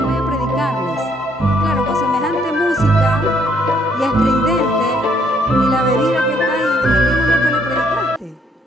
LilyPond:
<<
  \new Staff \with { instrumentName = "Flute" } { \time 3/4 \key c \major \tempo 4 = 132 c'''8. b''16 c'''8 a''8 g''8 c'''8 | d'''8. b''16 b''8. a''16 b''8 g'''8 | e'''8. d'''16 e'''8 c'''8 b''8 d'''8 | e'''8. c'''16 c'''8. b''16 d'''4 |
\key a \minor e'''4. g'''8 a'''8 f'''8 | gis'''4. e'''8 d'''8 e'''8 | }
  \new Staff \with { instrumentName = "Viola section" } { \time 3/4 \key c \major r4 e''2 | b'2 d''4 | e''4 b'2 | c''4 e''4 d''4 |
\key a \minor c''2. | d''2 e''4 | }
  \new Staff \with { instrumentName = "Violin section" } { \time 3/4 \key c \major r4 e''4 e''4 | r4 d''4 d''4 | r4 d''4 d''4 | r4 c''4 c''4 |
\key a \minor r4 c''4 c''4 | r4 d''4 d''4 | }
  \new Staff \with { instrumentName = "Violin section" } { \time 3/4 \key c \major r4 <c' c''>4 <c' c''>4 | r4 <f' b'>4 <f' b'>4 | r4 <e' b'>4 <e' b'>4 | r4 <e' a'>4 <e' a'>4 |
\key a \minor r4 <e' a'>4 <e' a'>4 | r4 <e' b'>4 <e' b'>4 | }
  \new Staff \with { instrumentName = "Cello section" } { \clef bass \time 3/4 \key c \major c4 r2 | g,4 r2 | gis,4 r2 | a,4 r2 |
\key a \minor c4 r2 | b,4 r2 | }
  \new Staff \with { instrumentName = "Double bass section" } { \clef bass \time 3/4 \key c \major c,4 r2 | g,,4 r2 | gis,,4 r2 | a,,4 r2 |
\key a \minor c,4 r2 | b,,4 r2 | }
>>